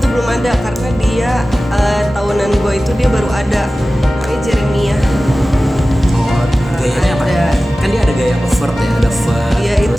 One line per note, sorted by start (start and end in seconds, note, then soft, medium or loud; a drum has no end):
0.00 0.45 A#1 loud
0.00 0.04 A#2 medium
0.00 0.75 A#2 medium
0.00 0.41 F3 medium
0.00 6.00 A#3 medium
0.00 0.03 C4 medium
0.00 0.26 C4 loud
0.00 0.04 D4 medium
0.00 0.27 D4 medium
0.00 0.04 F4 medium
0.00 1.79 G4 medium
0.00 0.04 A#4 loud
0.00 1.75 D5 medium
0.00 1.75 F5 medium
0.00 6.00 C6 medium
0.00 kick loud
0.00 closed hi-hat medium
0.04 0.40 A#3 medium
0.04 0.40 C4 medium
0.04 0.27 F4 medium
0.04 0.39 F4 medium
0.04 0.28 A#4 loud
0.28 0.51 C4 medium
0.28 0.51 D4 medium
0.28 0.52 F4 medium
0.28 0.52 A#4 medium
0.28 closed hi-hat medium
0.41 0.79 A#2 medium
0.41 0.79 D3 medium
0.41 0.77 F3 medium
0.41 0.78 A#3 medium
0.41 0.79 C4 medium
0.41 0.78 F4 medium
0.53 0.74 A#1 medium
0.53 1.01 C4 medium
0.53 1.01 D4 medium
0.53 1.01 F4 medium
0.53 1.01 A#4 medium
0.53 kick loud
0.53 snare loud
0.53 clap medium
0.53 closed hi-hat medium
0.78 0.99 A1 medium
0.78 1.02 F3 medium
0.78 1.02 A#3 medium
0.78 1.03 C4 medium
0.78 1.03 F4 medium
0.78 closed hi-hat medium
0.91 floor tom medium
1.02 1.24 A#1 medium
1.02 1.41 A#2 medium
1.02 1.41 D3 medium
1.02 1.41 F3 medium
1.02 1.41 A#3 medium
1.02 1.51 C4 medium
1.02 1.40 C4 medium
1.02 1.51 D4 medium
1.02 1.51 F4 medium
1.02 1.39 F4 medium
1.02 1.51 A#4 medium
1.02 kick loud
1.02 closed hi-hat medium
1.28 1.49 A#1 medium
1.28 closed hi-hat medium
1.40 1.77 F3 soft
1.40 1.77 A#3 soft
1.40 1.79 C4 soft
1.40 1.78 F4 soft
1.52 1.74 A#1 medium
1.52 1.77 C4 medium
1.52 1.79 D4 medium
1.52 1.79 F4 medium
1.52 1.78 A#4 medium
1.52 kick medium
1.52 snare loud
1.52 clap medium
1.52 closed hi-hat medium
1.78 2.40 C2 medium
1.78 2.50 C3 medium
1.78 2.02 D#3 medium
1.78 2.03 A#3 medium
1.78 2.26 C4 medium
1.78 2.03 C4 medium
1.78 2.26 D#4 medium
1.78 2.26 G4 medium
1.78 2.04 G4 medium
1.78 2.27 A#4 medium
1.78 6.00 D#5 medium
1.78 5.99 G5 medium
1.78 kick medium
1.78 closed hi-hat medium
2.03 2.41 D#3 medium
2.03 2.41 A#3 medium
2.03 2.40 C4 medium
2.03 2.40 G4 medium
2.03 closed hi-hat medium
2.28 2.52 C4 medium
2.28 2.52 D#4 medium
2.28 2.52 G4 medium
2.28 2.53 A4 medium
2.28 closed hi-hat medium
2.41 2.79 C3 medium
2.41 2.77 D#3 medium
2.41 2.78 A#3 medium
2.41 2.79 C4 medium
2.41 2.78 G4 medium
2.53 2.74 C2 medium
2.53 3.01 C4 medium
2.53 3.01 D#4 medium
2.53 3.01 G4 medium
2.53 3.01 A4 medium
2.53 kick loud
2.53 snare loud
2.53 clap medium
2.53 closed hi-hat medium
2.78 2.99 C2 medium
2.78 3.03 D#3 medium
2.78 3.03 A#3 medium
2.78 3.04 C4 medium
2.78 3.04 G4 medium
2.78 closed hi-hat medium
2.91 floor tom medium
3.03 3.24 C2 loud
3.03 3.41 C3 medium
3.03 3.41 D#3 medium
3.03 3.42 A#3 medium
3.03 3.51 C4 medium
3.03 3.41 C4 medium
3.03 3.51 D#4 medium
3.03 3.51 G4 medium
3.03 3.39 G4 medium
3.03 3.51 A#4 medium
3.03 kick loud
3.03 closed hi-hat medium
3.16 snare soft
3.29 3.49 C2 medium
3.29 closed hi-hat medium
3.41 3.78 A#3 soft
3.41 3.79 C4 soft
3.41 3.78 G4 medium
3.53 3.74 C2 loud
3.53 4.01 C4 medium
3.53 4.01 D#4 medium
3.53 4.01 G4 medium
3.53 4.01 A#4 medium
3.53 kick medium
3.53 snare loud
3.53 clap medium
3.53 closed hi-hat medium
3.78 4.04 A#1 medium
3.78 4.49 C3 medium
3.78 4.01 D#3 medium
3.78 4.03 A#3 medium
3.78 4.04 C4 medium
3.78 4.04 G4 medium
3.78 closed hi-hat medium
4.02 4.45 C2 loud
4.02 4.40 D#3 medium
4.02 4.41 A#3 medium
4.02 4.26 C4 loud
4.02 4.40 C4 medium
4.02 4.27 D#4 medium
4.02 4.27 G4 medium
4.02 4.40 G4 medium
4.02 4.27 A#4 loud
4.02 kick loud
4.02 closed hi-hat medium
4.28 4.51 C4 medium
4.28 4.52 D#4 medium
4.28 4.52 G4 medium
4.28 4.52 A#4 medium
4.28 closed hi-hat medium
4.41 4.79 C3 medium
4.41 4.76 D#3 medium
4.41 4.78 A#3 medium
4.41 4.79 C4 medium
4.41 4.78 G4 medium
4.52 4.79 C2 loud
4.52 5.00 C4 medium
4.52 5.01 D#4 medium
4.52 5.01 G4 medium
4.52 5.01 A#4 medium
4.52 kick loud
4.52 snare loud
4.52 clap medium
4.52 closed hi-hat medium
4.78 4.99 A#1 medium
4.78 5.02 D#3 medium
4.78 5.03 A#3 medium
4.78 5.03 C4 medium
4.78 5.04 G4 medium
4.78 closed hi-hat medium
4.91 floor tom medium
5.03 5.24 C2 medium
5.03 5.41 C3 medium
5.03 5.41 D#3 medium
5.03 5.41 A#3 medium
5.03 5.50 C4 medium
5.03 5.41 C4 medium
5.03 5.09 D4 medium
5.03 5.51 G4 medium
5.03 5.40 G4 medium
5.03 5.51 A#4 medium
5.03 kick loud
5.03 snare medium
5.09 5.52 D#4 medium
5.28 5.49 C2 loud
5.28 high tom medium
5.41 5.77 A#3 soft
5.41 5.78 C4 soft
5.41 5.78 G4 medium
5.41 high tom medium
5.53 5.74 C2 loud
5.53 6.01 C4 medium
5.53 6.01 D#4 medium
5.53 6.01 G4 medium
5.53 6.01 A4 medium
5.53 kick medium
5.53 mid tom medium
5.78 5.99 A1 medium
5.78 6.02 D#3 medium
5.78 6.03 A#3 medium
5.78 6.02 C4 medium
5.78 6.04 G4 medium
5.78 floor tom loud
5.91 floor tom medium
6.02 6.24 A#1 loud
6.02 6.26 F3 medium
6.02 6.27 C4 medium
6.02 6.28 D4 medium
6.02 6.29 F4 medium
6.02 9.73 A#4 medium
6.02 9.96 C5 medium
6.02 9.74 F5 medium
6.02 9.73 A#5 medium
6.02 9.74 C6 medium
6.02 9.74 D6 medium
6.02 kick loud
6.02 crash loud
6.27 6.49 A#1 loud
6.27 6.61 D3 medium
6.27 6.52 F3 medium
6.27 6.62 A#3 medium
6.27 6.53 C4 medium
6.27 6.62 C4 medium
6.27 6.53 D4 medium
6.27 6.75 F4 medium
6.27 6.54 F4 medium
6.27 6.74 F5 loud
6.27 ride medium
6.53 6.74 A#1 loud
6.53 7.02 A#2 medium
6.53 7.03 F3 medium
6.53 7.04 C4 medium
6.53 7.04 D4 medium
6.53 7.04 F4 medium
6.53 kick loud
6.53 snare loud
6.53 clap medium
6.53 ride medium
6.78 6.99 A#1 loud
6.78 ride medium
7.02 7.24 A#1 loud
7.02 7.27 A#2 medium
7.02 7.28 F3 medium
7.02 7.28 C4 medium
7.02 7.74 D4 medium
7.02 7.29 D4 loud
7.02 7.29 F4 medium
7.02 7.80 D5 loud
7.02 kick loud
7.02 ride medium
7.16 snare soft
7.28 7.49 D2 medium
7.28 7.66 A#2 medium
7.28 7.66 F3 medium
7.28 7.66 C4 loud
7.28 7.66 D4 loud
7.28 7.64 F4 medium
7.28 ride medium
7.52 7.74 C2 loud
7.52 kick loud
7.52 snare loud
7.52 clap medium
7.52 ride medium
7.65 8.02 C4 soft
7.65 8.04 D4 medium
7.65 8.03 F4 medium
7.78 7.99 A1 medium
7.78 8.02 C4 medium
7.78 8.01 C5 medium
7.78 floor tom medium
7.78 ride medium
8.02 8.24 A#1 loud
8.02 8.36 D3 medium
8.02 8.26 F3 medium
8.02 8.36 A#3 soft
8.02 8.27 C4 medium
8.02 8.50 C4 medium
8.02 8.28 D4 medium
8.02 8.29 F4 medium
8.02 8.49 C5 medium
8.02 kick loud
8.02 ride medium
8.27 8.48 A#1 loud
8.27 8.52 F3 medium
8.27 8.53 C4 medium
8.27 8.53 D4 medium
8.27 8.54 F4 medium
8.27 ride medium
8.52 8.73 A#1 loud
8.52 9.01 A#2 medium
8.52 9.02 F3 medium
8.52 9.03 C4 medium
8.52 9.03 D4 medium
8.52 9.03 F4 medium
8.52 kick loud
8.52 snare loud
8.52 clap medium
8.52 ride medium
8.77 8.98 A#1 loud
8.77 9.74 A#3 medium
8.77 9.73 A#4 loud
8.77 ride medium
9.02 9.23 A#1 loud
9.02 9.26 A#2 medium
9.02 9.27 F3 medium
9.02 9.27 C4 medium
9.02 9.28 D4 medium
9.02 9.28 F4 medium
9.02 kick loud
9.02 ride medium
9.15 snare soft
9.27 9.48 D2 medium
9.27 9.65 A#2 medium
9.27 9.65 F3 medium
9.27 9.65 C4 medium
9.27 9.65 D4 loud
9.27 9.64 F4 medium
9.27 ride medium
9.52 9.73 A#1 medium
9.52 kick medium
9.52 snare loud
9.52 clap medium
9.52 ride medium
9.65 9.78 C4 soft
9.65 9.78 D4 medium
9.65 9.77 F4 medium
9.77 9.96 C2 loud
9.77 9.96 C3 medium
9.77 9.96 D#3 medium
9.77 9.96 G3 medium
9.77 9.96 A#3 soft
9.77 9.96 A#3 medium
9.77 9.96 D#4 medium
9.77 9.96 G4 medium
9.77 9.96 A4 medium
9.77 9.96 D5 medium
9.77 9.96 G5 medium
9.77 9.96 A5 medium
9.77 9.96 C6 medium
9.77 kick loud
9.77 floor tom medium
9.77 ride medium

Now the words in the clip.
itu belum ada karena dia eh, tahunan gue itu dia baru ada namanya Jeremia Oh, gayanya apa? ada. Kan dia ada gaya apa? Vert ya, ada vert. dia terus